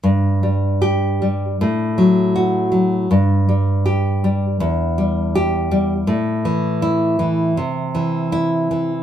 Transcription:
0.03 1.56 G2 soft
0.43 1.21 G3 soft
0.82 1.44 G4 medium
1.22 1.60 G3 soft
1.61 3.06 A2 medium
1.98 2.70 F#3 soft
2.36 2.95 F#4 medium
2.72 3.09 F#3 soft
3.11 4.56 G2 medium
3.49 4.23 G3 soft
3.86 4.45 G4 medium
4.24 4.60 G3 soft
4.60 6.03 E2 medium
4.98 5.70 G3 soft
5.35 5.93 G4 medium
5.71 6.08 G3 medium
6.07 7.52 A2 medium
6.45 7.18 E3 soft
6.82 7.42 E4 medium
7.19 7.56 E3 soft
7.57 9.03 C3 medium
7.95 8.70 E3 soft
8.32 8.92 E4 medium
8.71 9.03 E3 soft

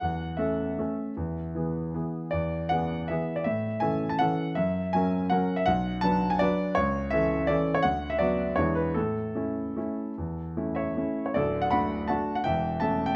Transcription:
0.00 0.38 E2 soft
0.00 0.38 F#5 medium
0.37 0.75 A3 soft
0.37 0.75 C#4 soft
0.37 0.75 A4 soft
0.37 1.93 E5 soft
0.79 1.14 A3 soft
0.79 1.14 C#4 soft
0.79 1.14 A4 soft
1.17 1.54 E2 soft
1.55 1.90 E3 soft
1.55 1.91 B3 soft
1.55 1.91 G#4 soft
1.94 2.29 E3 soft
1.94 2.29 B3 soft
1.94 2.29 G#4 soft
2.31 2.70 E2 soft
2.31 2.70 D5 medium
2.69 3.06 E3 soft
2.69 3.06 B3 soft
2.69 3.06 G#4 soft
2.69 3.09 F#5 medium
3.08 3.43 E3 soft
3.08 3.43 B3 soft
3.08 3.43 G#4 soft
3.08 3.36 E5 medium
3.36 3.45 D5 medium
3.44 3.81 A2 soft
3.44 3.81 E5 medium
3.80 4.16 E3 soft
3.80 4.16 C#4 soft
3.80 4.16 A4 soft
3.80 4.09 G#5 medium
4.09 4.20 A5 medium
4.19 4.54 E3 soft
4.19 4.54 C#4 soft
4.19 4.54 A4 soft
4.19 4.57 F#5 medium
4.55 4.93 F#2 soft
4.55 4.93 E5 medium
4.93 5.28 F#3 soft
4.93 5.28 C#4 soft
4.93 5.29 A#4 soft
4.93 5.31 G#5 medium
5.30 5.64 F#3 soft
5.30 5.64 C#4 soft
5.30 5.65 A#4 soft
5.30 5.58 F#5 medium
5.56 5.67 E5 medium
5.66 6.02 B1 medium
5.66 6.02 F#5 medium
6.01 6.37 F#3 soft
6.01 6.37 D4 soft
6.01 6.38 B4 soft
6.01 6.31 A5 medium
6.30 6.40 G#5 medium
6.39 6.74 F#3 soft
6.39 6.74 D4 soft
6.39 6.74 B4 soft
6.39 6.77 D5 medium
6.75 7.12 C#2 medium
6.75 7.12 C#5 medium
7.10 7.45 E3 soft
7.10 7.45 C#4 soft
7.10 7.46 A4 soft
7.10 7.48 E5 medium
7.47 7.80 E3 soft
7.47 7.81 C#4 soft
7.47 7.81 A4 soft
7.47 7.75 D5 medium
7.74 7.84 C#5 medium
7.83 8.19 D2 soft
7.83 8.10 F#5 medium
8.10 8.19 E5 medium
8.19 8.53 F#3 soft
8.19 8.54 B3 soft
8.19 8.54 F#4 soft
8.19 8.56 D5 medium
8.56 8.95 E2 soft
8.56 8.92 G#3 soft
8.56 8.93 D4 soft
8.56 8.93 E4 soft
8.56 8.76 C#5 medium
8.75 8.95 B4 medium
8.94 9.34 A2 soft
8.94 10.96 A4 medium
9.35 9.72 A3 soft
9.35 9.73 C#4 soft
9.35 9.73 E4 soft
9.76 10.13 A3 soft
9.76 10.13 C#4 soft
9.76 10.14 E4 soft
10.18 10.55 E2 soft
10.57 10.93 A3 soft
10.57 10.93 C#4 soft
10.57 10.93 E4 soft
10.75 11.24 C#5 soft
10.75 11.27 E5 medium
10.97 11.33 A3 soft
10.97 11.33 C#4 soft
10.97 11.33 E4 soft
11.26 11.36 C#5 soft
11.34 11.72 D1 soft
11.34 11.72 D2 soft
11.34 11.62 A4 medium
11.34 11.63 D5 medium
11.62 11.70 F#5 medium
11.71 12.06 A3 soft
11.71 12.06 D4 soft
11.71 12.07 F#4 soft
11.71 12.07 F#5 medium
11.71 12.09 B5 medium
12.08 12.42 A3 soft
12.08 12.42 D4 soft
12.08 12.42 F#4 soft
12.08 12.34 F#5 soft
12.08 12.36 A5 medium
12.35 12.45 F#5 medium
12.44 12.80 E1 soft
12.44 12.80 E2 soft
12.44 12.78 E5 medium
12.44 12.80 G5 medium
12.80 13.13 A3 soft
12.80 13.14 C#4 soft
12.80 13.14 A4 soft
12.80 13.06 E5 medium
12.80 13.07 A5 medium
13.06 13.15 G5 medium

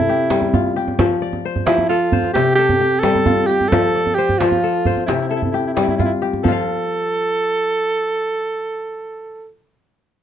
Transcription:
0.00 1.04 C3 medium
0.00 0.76 E4 medium
0.00 1.18 A4 medium
0.00 0.59 C5 medium
0.09 0.76 G4 medium
0.30 1.04 G3 medium
0.30 djembe slap medium
0.42 djembe tone soft
0.54 2.05 F4 medium
0.54 djembe bass medium
0.76 2.18 G4 medium
0.88 djembe tone medium
0.99 1.66 F3 medium
0.99 djembe slap medium
0.99 djembe bass medium
1.22 2.33 D5 medium
1.33 djembe tone medium
1.45 2.12 C5 medium
1.45 djembe slap soft
1.56 djembe slap soft
1.56 djembe bass medium
1.66 2.41 F3 medium
1.66 1.88 E4 medium
1.66 djembe slap medium
1.78 djembe slap soft
1.78 djembe tone medium
1.89 2.32 F4 medium
1.89 2.58 A4 medium
2.12 3.32 C5 medium
2.12 djembe bass medium
2.24 djembe tone soft
2.34 3.77 C3 medium
2.34 2.54 G4 medium
2.34 djembe slap medium
2.55 3.01 G4 loud
2.55 3.90 A4 medium
2.69 djembe tone medium
2.69 djembe bass medium
2.81 3.49 G4 medium
2.99 3.48 A4 loud
2.99 djembe slap medium
3.04 3.77 G3 medium
3.15 djembe tone medium
3.26 4.77 F4 medium
3.26 djembe bass medium
3.46 3.70 G4 medium
3.46 4.91 G4 medium
3.61 djembe tone soft
3.69 4.40 F3 medium
3.69 4.16 A4 loud
3.69 djembe slap medium
3.69 djembe bass medium
3.96 5.06 D5 medium
4.06 djembe tone soft
4.15 4.40 G4 medium
4.15 4.86 C5 medium
4.29 djembe slap soft
4.29 djembe bass medium
4.38 5.13 F3 medium
4.38 5.06 F4 medium
4.38 djembe slap medium
4.52 djembe tone soft
4.64 5.30 A4 medium
4.85 6.05 C5 medium
4.85 djembe slap soft
4.85 djembe bass medium
4.97 djembe tone soft
5.06 6.50 C3 medium
5.06 5.13 E4 medium
5.06 djembe slap medium
5.14 5.20 E4 soft
5.20 5.28 E4 medium
5.20 djembe slap soft
5.29 5.35 E4 soft
5.29 6.62 A4 medium
5.36 5.43 E4 medium
5.42 5.51 E4 soft
5.42 djembe bass soft
5.51 5.57 E4 soft
5.51 6.22 G4 medium
5.58 5.66 E4 soft
5.65 5.73 E4 medium
5.65 djembe slap soft
5.74 6.50 G3 medium
5.74 5.81 E4 soft
5.74 djembe slap medium
5.81 5.88 E4 medium
5.88 5.96 E4 soft
5.88 djembe tone soft
5.97 6.04 E4 medium
5.97 6.48 F4 medium
5.97 djembe slap soft
5.97 djembe bass medium
6.05 6.12 E4 soft
6.11 djembe slap soft
6.22 7.63 G4 medium
6.33 djembe slap soft
6.33 djembe tone soft
6.43 9.51 F3 medium
6.43 9.47 A4 medium
6.43 djembe bass medium
6.48 9.55 F4 medium
6.48 9.59 F5 medium

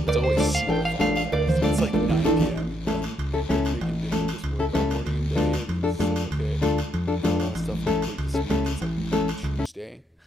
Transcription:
0.07 0.57 D2 loud
0.07 0.23 D5 medium
0.07 cowbell loud
0.07 high conga soft
0.07 long guiro medium
0.24 0.38 C5 medium
0.37 0.48 D4 medium
0.37 0.48 F4 medium
0.37 0.49 A4 medium
0.37 0.45 D5 medium
0.37 cowbell medium
0.37 high conga medium
0.37 short guiro medium
0.53 0.70 F5 medium
0.53 short guiro medium
0.67 0.94 A1 loud
0.67 0.79 D4 medium
0.67 0.79 F4 medium
0.67 0.80 A4 medium
0.67 0.85 G5 loud
0.67 cowbell medium
0.67 high conga soft
0.67 long guiro medium
0.85 0.90 F5 loud
0.99 1.25 A1 medium
0.99 1.22 D4 medium
0.99 1.22 F4 medium
0.99 1.22 A4 medium
0.99 1.15 F5 medium
0.99 cowbell medium
0.99 high conga medium
0.99 low timbale medium
0.99 short guiro medium
1.15 1.22 F5 medium
1.15 short guiro medium
1.31 1.82 D2 loud
1.31 1.49 D5 medium
1.31 cowbell loud
1.31 high conga soft
1.31 long guiro medium
1.47 1.63 C5 medium
1.47 low conga medium
1.62 1.73 D4 medium
1.62 1.73 F4 medium
1.62 1.73 A4 medium
1.62 2.37 D5 medium
1.62 cowbell medium
1.62 high conga medium
1.62 short guiro medium
1.78 high conga loud
1.78 short guiro medium
1.93 2.19 A1 loud
1.93 2.05 D4 medium
1.93 2.05 F4 medium
1.93 2.05 A4 medium
1.93 cowbell medium
1.93 high conga medium
1.93 long guiro medium
2.09 low conga loud
2.09 high timbale medium
2.24 2.50 A1 medium
2.24 2.47 D4 medium
2.24 2.47 F4 medium
2.24 2.47 A4 loud
2.24 cowbell medium
2.24 low conga medium
2.24 high timbale medium
2.24 short guiro medium
2.39 low conga medium
2.39 low timbale medium
2.39 short guiro medium
2.56 3.06 A1 loud
2.56 high timbale medium
2.56 long guiro medium
2.87 3.03 C#4 medium
2.87 3.04 E4 medium
2.87 3.04 A4 medium
2.87 high conga medium
2.87 high timbale medium
2.87 short guiro medium
3.02 high timbale medium
3.02 short guiro medium
3.18 3.43 C#2 medium
3.18 high timbale medium
3.18 long guiro medium
3.33 3.39 C#4 medium
3.33 3.39 E4 medium
3.33 3.40 A4 medium
3.49 3.75 C#2 medium
3.49 3.71 C#4 medium
3.49 3.72 E4 medium
3.49 3.72 A4 medium
3.49 high conga medium
3.49 high timbale medium
3.49 short guiro medium
3.65 high timbale medium
3.65 short guiro medium
3.81 4.31 A1 loud
3.81 high timbale medium
3.81 long guiro medium
4.11 4.28 C#4 medium
4.11 4.29 E4 medium
4.11 4.29 A4 medium
4.11 high conga medium
4.11 high timbale medium
4.11 short guiro medium
4.28 high timbale medium
4.28 short guiro medium
4.43 4.68 C#2 medium
4.43 high timbale medium
4.43 long guiro medium
4.59 4.65 C#4 medium
4.59 4.65 E4 medium
4.59 4.65 A4 medium
4.74 5.00 C#2 medium
4.74 4.96 C#4 medium
4.74 4.97 E4 medium
4.74 4.97 A4 medium
4.74 high conga medium
4.74 high timbale medium
4.74 low timbale medium
4.74 short guiro medium
4.90 high timbale medium
4.90 short guiro medium
5.06 5.56 D2 loud
5.06 high timbale medium
5.06 long guiro medium
5.36 5.53 D4 medium
5.36 5.53 F4 medium
5.36 5.53 A4 medium
5.36 high conga medium
5.36 high timbale medium
5.36 short guiro medium
5.53 high timbale medium
5.53 short guiro medium
5.69 5.94 F2 medium
5.69 high timbale medium
5.69 long guiro medium
5.83 5.89 D4 medium
5.83 5.89 F4 medium
5.83 5.89 A4 medium
5.99 6.24 F2 medium
5.99 6.21 D4 medium
5.99 6.22 F4 medium
5.99 6.22 A4 medium
5.99 high conga medium
5.99 high timbale medium
5.99 low timbale medium
5.99 short guiro medium
6.16 high timbale medium
6.16 short guiro medium
6.31 6.81 D2 loud
6.31 high timbale medium
6.31 long guiro medium
6.62 6.78 D4 medium
6.62 6.79 F4 medium
6.62 6.79 A4 medium
6.62 high conga medium
6.62 high timbale medium
6.62 short guiro medium
6.78 high timbale medium
6.78 short guiro medium
6.94 7.19 F2 medium
6.94 high timbale medium
6.94 long guiro medium
7.07 7.14 D4 medium
7.07 7.14 F4 medium
7.07 7.14 A4 medium
7.23 7.49 F2 medium
7.23 7.46 D4 medium
7.23 7.46 F4 medium
7.23 7.46 A4 medium
7.23 high conga medium
7.23 high timbale medium
7.23 low timbale medium
7.23 short guiro medium
7.40 high timbale medium
7.40 short guiro medium
7.55 8.06 A1 loud
7.55 high timbale medium
7.55 long guiro medium
7.72 high conga medium
7.86 8.03 C#4 medium
7.86 8.03 E4 medium
7.86 8.03 A4 medium
7.86 high conga medium
7.86 high timbale medium
7.86 short guiro medium
8.02 high timbale medium
8.02 short guiro medium
8.18 8.43 C#2 medium
8.18 high timbale medium
8.18 long guiro medium
8.34 8.40 C#4 medium
8.34 8.40 E4 medium
8.34 8.40 A4 medium
8.49 8.75 C#2 medium
8.49 8.72 C#4 medium
8.49 8.72 E4 medium
8.49 8.72 A4 medium
8.49 high conga medium
8.49 high timbale medium
8.49 low timbale medium
8.49 short guiro medium
8.66 high timbale medium
8.66 short guiro medium
8.81 9.31 A1 loud
8.81 high timbale medium
8.81 long guiro medium
8.97 high conga medium
9.12 9.28 C#4 medium
9.12 9.29 E4 medium
9.12 9.29 A4 medium
9.12 high conga medium
9.12 high timbale medium
9.12 short guiro medium
9.28 high timbale medium
9.28 short guiro medium
9.43 9.66 C#2 medium
9.43 high timbale medium
9.43 long guiro medium
9.59 9.64 C#4 medium
9.59 9.65 E4 medium
9.59 9.65 A4 medium

